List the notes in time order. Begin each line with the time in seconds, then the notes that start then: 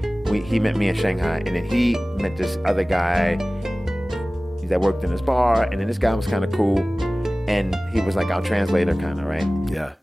Already playing: D3
0.01 A1 G#4, kick, closed hi-hat
0.25 A1 A2 F3 C4 E4 A4, kick, cross-stick, closed hi-hat
0.49 A1 C4, closed hi-hat
0.74 E4, closed hi-hat
0.97 C4 F#4 A4 A#4, cross-stick, closed hi-hat
1.21 G#1 G#3 G#4, kick, closed hi-hat
1.45 A#4, closed hi-hat
1.69 C4 F#4 A#4 C5, cross-stick, closed hi-hat
1.93 D#2 C4 F#4 A#4 D5, closed hi-hat
2.17 D#2 D#3 C5, kick, closed hi-hat
2.41 D#2 C4 F#4 A#4 D5, cross-stick, closed hi-hat
2.66 D#5, closed hi-hat
2.90 F5, kick, closed hi-hat
3.14 G1 G3 A#3 F4 A4 E5, kick, cross-stick, closed hi-hat
3.38 D5, closed hi-hat
3.61 A#3 F4 A4 C5, closed hi-hat
3.85 D2 B4, kick, closed hi-hat
4.09 D2 D3 A#3 F4 A4 A#4, kick, cross-stick, closed hi-hat
4.33 D2, closed hi-hat
4.58 closed hi-hat
4.82 D#4 A#4 D5, cross-stick, closed hi-hat
5.05 C2 C4, kick, closed hi-hat
5.30 closed hi-hat
5.54 D#4 A#4 D5, cross-stick, closed hi-hat
5.77 G2, closed hi-hat
6.02 B1 B2 A3 D#4 G#4, kick, closed hi-hat
6.26 F#2 A3 D#4 G#4, cross-stick, closed hi-hat
6.50 F#4, closed hi-hat
6.74 E4, kick, closed hi-hat
6.98 A#1 A#3 D4 F4 A4 C5, kick, cross-stick, closed hi-hat
7.22 A4, closed hi-hat
7.46 C5, closed hi-hat
7.70 F2 F5, kick, closed hi-hat
7.95 F2 F3 D4 A4 C5 E5, kick, cross-stick, closed hi-hat
8.18 F2 D4 A4 C5 D5, closed hi-hat
8.43 C5, closed hi-hat
8.67 G3 C#4 F4 A4, cross-stick, closed hi-hat
8.90 D#2 D#3, kick, closed hi-hat
9.15 closed hi-hat
9.39 G3 C#4 F4, cross-stick, closed hi-hat
9.62 A#1, closed hi-hat